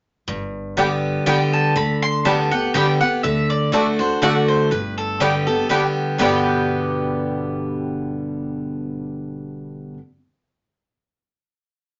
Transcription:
0.28 G1 G2
0.77 D3 G3 B3 D4 G4 D5 G5
1.26 D3 G3 B3 D4 G4 D5 G5
1.53 A5
1.76 D2 D3 B5
2.02 C6
2.25 D3 G3 B3 D4 G4 D5 G5 A5
2.51 B3 G4 F#5
2.74 D3 G3 B3 D4 G4 D5 G5
3.01 B3 G4 F#5
3.23 D2 D3 E5
3.50 D5
3.72 D3 A3 D4 F#4 B4 D5 F#5
3.99 D4 F#4 C5
4.22 D3 A3 D4 F#4 D5 F#5
4.48 C5
4.71 G1 G2 B4
4.98 A4
5.20 D3 G3 B3 D4 G4 D5 G5
5.47 B3 G4 A4
5.69 D3 G3 B3 D4 G4 B4 D5 G5
6.18 G1 G2 B2 D3 G3 B3 G4 B4 D5 G5
6.23 D4 G4

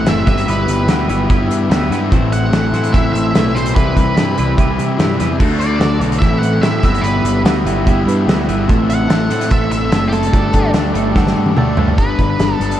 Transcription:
Already playing: A4 E5 C6 E6
0.05 F#1 A2 E3 A3 C4 E4 C5 E5, snare, closed hi-hat
0.25 G1 G3 B3 E4 F#4 G4 B4 E5 F#5 B5, kick, closed hi-hat
0.38 closed hi-hat
0.46 G1 G3 B3 E4 G4 B4, closed hi-hat
0.68 G1, closed hi-hat
0.87 D2 G3 B3 E4 F#4 G4 B4, snare, closed hi-hat
1.08 G1 G3 B3 E4 F#4 G4 B4, closed hi-hat
1.29 G1 G3 B3 E4 G4 B4, kick, closed hi-hat
1.49 G2, closed hi-hat
1.70 D2 G3 B3 E4 F#4 G4 B4, snare, closed hi-hat
1.90 G2 G3 B3 E4 F#4 G4 B4, snare, closed hi-hat
2.10 A1 A2 E3 A3 C4 E4 A4 C5 E5 C6, kick, closed hi-hat
2.32 F#5, closed hi-hat
2.52 A1 A2 E3 A3 C4 E4 C5, snare, closed hi-hat
2.72 A2 E3 A3 C4 E4 C5, closed hi-hat
2.84 closed hi-hat
2.93 A1 A2 E3 A3 C4 E4 C5 E5, kick, closed hi-hat
3.13 A1 E5, closed hi-hat
3.34 B1 A2 E3 A3 C4 E4 C5, snare, closed hi-hat
3.54 A2 E3 A3 C4 E4 C5, snare, closed hi-hat
3.66 closed hi-hat
3.74 C2 C3 E3 G3 C4 E4 G4 B4 B5, kick, closed hi-hat
3.97 C2, kick, closed hi-hat
4.15 G2 C3 E3 G3 C4 E4 B4, snare, closed hi-hat
4.36 C2 C3 E3 G3 C4 E4 B4, closed hi-hat
4.57 C2 C3 E3 G3 C4 E4 B4, kick, closed hi-hat
4.79 C3, closed hi-hat
4.98 G2 C3 E3 G3 C4 E4 B4, snare, closed hi-hat
5.18 E2 C3 E3 G3 C4 E4 B4, snare, closed hi-hat
5.39 D2 D3 A3 D4 F#4 A4 D5 F#5 D6, kick, crash
5.59 D5, closed hi-hat
5.80 D2 D3 A3 D4 F#4 A4, snare, closed hi-hat
6.00 B1 D3 A3 D4 F#4 A4, closed hi-hat
6.12 closed hi-hat
6.19 A1 A2 E3 A3 E5 C6 E6, kick, closed hi-hat
6.23 C4 E4
6.39 A1 F#5
6.43 closed hi-hat
6.61 A2 E3 A3 E5, snare, closed hi-hat
6.65 C4 E4
6.80 G1 G3 G4 E5 F#5, kick, closed hi-hat
6.84 B3 E4 F#4 G4 B5
6.94 closed hi-hat
7.01 G1 G3 B3 E4 G4 B4, closed hi-hat
7.23 G1, closed hi-hat
7.44 D2 G3 B3 E4 F#4 G4 F#5, snare, closed hi-hat
7.65 G1 G3 B3 E4 F#4 G4 E5, closed hi-hat
7.86 G1 G3 B3 E4 G4 E5, kick, closed hi-hat
8.06 G2 B4, closed hi-hat
8.27 D2 G3 B3 E4 F#4 G4, snare, closed hi-hat
8.48 G1 G3 B3 E4 F#4 G4, closed hi-hat
8.68 A1 A3 C4 E4 A4 E5 C6, kick, closed hi-hat
8.90 F#5, closed hi-hat
9.08 A1 A3 C4 E4 A4, snare, closed hi-hat
9.30 A2 A3 C4 E4 A4, closed hi-hat
9.41 closed hi-hat
9.51 A1 A3 C4 E4 A4 E5, kick, closed hi-hat
9.71 A1 E5, closed hi-hat
9.91 F#1 A3 C4 E4 A4, snare, closed hi-hat
10.08 G4
10.12 A3 C4 E4 A4, closed hi-hat
10.23 closed hi-hat
10.32 G1 G3 A3 D4 A4 D5 G5 D6, kick, closed hi-hat
10.53 G1 G5, kick, closed hi-hat
10.73 D2 G3 A3 D4 A4 D5, snare, closed hi-hat
10.93 G1 G3 A3 D4 A4 E5, closed hi-hat
11.15 G1 G3 A3 D4 A4 F#5, kick, snare
11.27 snare
11.36 G2 G5
11.46 high tom
11.56 D2 G3 A3 D4 A4 A5, mid tom
11.77 G2 G3 A3 D4 A4, floor tom
11.88 floor tom
11.97 G1 G2 D3 G3 B3 D4 B4, kick, closed hi-hat
12.19 G1, kick, closed hi-hat
12.38 G1 D3 G3 B3 D4, snare, closed hi-hat
12.55 D4 A4
12.60 G1 G3 B3, closed hi-hat
12.71 closed hi-hat

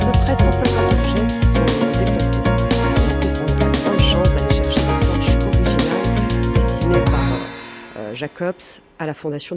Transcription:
Already playing: F#3 C#4 F4 F#4 A#4 C#5 D#5 F5
0.01 G#3, closed hi-hat
0.14 F#1, kick, closed hi-hat
0.27 closed hi-hat
0.39 F#1 G#3 A#3 F4 F#4 A#4 C#5, kick, closed hi-hat
0.52 closed hi-hat
0.65 F#1 A#3 F#4 A#4, muted clean electric guitar stroke, snare, closed hi-hat, tambourine
0.78 F4 F#4 A#4 C#5, closed hi-hat
0.91 A#1 A#2 A#3 C#4 F4 A#4 C5, kick, open hi-hat
0.98 C#5
1.04 C#4, closed hi-hat
1.16 A#3, closed hi-hat
1.29 closed hi-hat
1.42 A#1, muted clean electric guitar stroke, kick, closed hi-hat
1.54 G#3 C#4 F4 A#4 C5, closed hi-hat
1.68 snare, closed hi-hat, tambourine
1.80 A#3 C#4 F4 A#4 C#5, closed hi-hat
1.93 A#1, muted clean electric guitar stroke, closed hi-hat
2.07 G#3, closed hi-hat
2.19 A#1, closed hi-hat
2.33 closed hi-hat
2.44 A#1 G#3 C#4 F4 A#4 C#5, closed hi-hat
2.58 closed hi-hat
2.70 A#1 C#4 F4 A#4, muted clean electric guitar stroke, snare, closed hi-hat, tambourine
2.83 C#4 F4 A#4 C#5, closed hi-hat
2.96 C#2 C#3 A#3 C#4 D#4 G#4 C#5, kick, open hi-hat
3.09 C#4, closed hi-hat
3.22 C#4, closed hi-hat
3.35 closed hi-hat
3.47 C#2, muted clean electric guitar stroke, closed hi-hat
3.60 G#3 C#4 D#4 G#4 D#5, closed hi-hat
3.74 snare, closed hi-hat, tambourine
3.85 A#3 C#4 D#4 G#4 C5, closed hi-hat
3.92 C#5
3.99 C#2, muted clean electric guitar stroke, kick, closed hi-hat
4.12 G#3, closed hi-hat
4.25 C#2, kick, closed hi-hat
4.38 closed hi-hat
4.49 C#2 G#3 C#4 D#4 G#4 C#5, kick, closed hi-hat
4.64 closed hi-hat
4.76 C#2 C#4 D#4 G#4, muted clean electric guitar stroke, snare, closed hi-hat, tambourine
4.88 C#4 D#4 G#4 A#4, closed hi-hat
5.01 G#1 A#3, kick, open hi-hat
5.14 C#4, closed hi-hat
5.27 A#1 A#2 A#3 C#4 F4 A#4 C#5, kick, closed hi-hat
5.41 closed hi-hat
5.53 A#1, muted clean electric guitar stroke, kick, closed hi-hat
5.65 G#3 C#4 F4 A#4 C5, closed hi-hat
5.79 snare, closed hi-hat, tambourine
5.91 A#3 C#4 F4 A#4 C#5, closed hi-hat
6.04 A#1, muted clean electric guitar stroke, closed hi-hat
6.17 G#3, closed hi-hat
6.30 A#1, closed hi-hat
6.43 closed hi-hat
6.55 A#1 G#3 C#4 F4 A#4 C5, kick, closed hi-hat
6.68 closed hi-hat
6.81 A#1 C#4 F4 A#4, muted clean electric guitar stroke, closed hi-hat, high tom
6.93 C#4 F4 A#4 C#5, closed hi-hat, mid tom
7.06 A#1 A#2 F3 A#3 C#4 F4 A#4 C#5, kick, crash

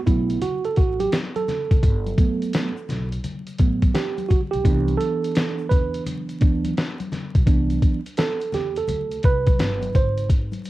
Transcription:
0.06 B1 F#3 A3 B3 E4, kick, closed hi-hat, low conga, shaker
0.29 closed hi-hat, shaker
0.42 F#4, closed hi-hat, high conga, low conga, shaker
0.64 A4, closed hi-hat, shaker
0.76 A1 F#4, kick, closed hi-hat, shaker
1.00 G4, closed hi-hat, high conga, shaker
1.12 snare, closed hi-hat, shaker
1.36 A4, closed hi-hat, high conga, shaker
1.48 snare, closed hi-hat, low conga, shaker
1.71 F#1, kick, closed hi-hat, shaker
1.83 G1, kick, closed hi-hat, shaker
2.07 closed hi-hat, high conga, shaker
2.18 F#3 A3 B3, kick, closed hi-hat, shaker
2.42 closed hi-hat, shaker
2.53 snare, closed hi-hat, shaker
2.77 shaker
2.89 B1, snare, closed hi-hat, low conga, shaker
3.12 closed hi-hat, shaker
3.24 closed hi-hat, high conga, low conga, shaker
3.47 closed hi-hat, shaker
3.59 A1 F#3 A3 B3, kick, closed hi-hat, shaker
3.82 kick, closed hi-hat, high conga, shaker
3.94 G4, snare, closed hi-hat, shaker
4.18 closed hi-hat, high conga, shaker
4.29 F#4, kick, closed hi-hat, low conga, shaker
4.51 B1 G4, closed hi-hat, shaker
4.64 C2 E3 B3 D4, kick, closed hi-hat, shaker
4.88 closed hi-hat, high conga, shaker
4.97 A4, closed hi-hat, shaker
5.24 closed hi-hat, shaker
5.35 snare, closed hi-hat, shaker
5.58 shaker
5.69 E2 B4, kick, closed hi-hat, low conga, shaker
5.94 closed hi-hat, shaker
6.06 closed hi-hat, high conga, low conga, shaker
6.29 closed hi-hat, shaker
6.40 D2 E3 B3 D4, kick, closed hi-hat, shaker
6.64 closed hi-hat, high conga, shaker
6.77 snare, closed hi-hat, shaker
7.00 closed hi-hat, high conga, shaker
7.12 snare, closed hi-hat, low conga, shaker
7.35 B1, kick, closed hi-hat, shaker
7.47 C2 E3 B3 D4, kick, closed hi-hat, shaker
7.70 closed hi-hat, high conga, shaker
7.82 kick, closed hi-hat, shaker
8.06 closed hi-hat, shaker
8.17 A4, snare, closed hi-hat, shaker
8.40 closed hi-hat, shaker
8.52 E2 G4, snare, closed hi-hat, low conga, shaker
8.76 A4, closed hi-hat, shaker
8.88 D2, closed hi-hat, high conga, low conga, shaker
9.11 closed hi-hat, shaker
9.23 C2 B4, kick, closed hi-hat, shaker
9.47 kick, closed hi-hat, high conga, shaker
9.59 G1, snare, closed hi-hat, shaker
9.82 closed hi-hat, high conga, shaker
9.95 G#1 C5, kick, closed hi-hat, low conga, shaker
10.18 closed hi-hat, shaker
10.30 kick, closed hi-hat, shaker
10.52 closed hi-hat, high conga, shaker
10.64 closed hi-hat, shaker

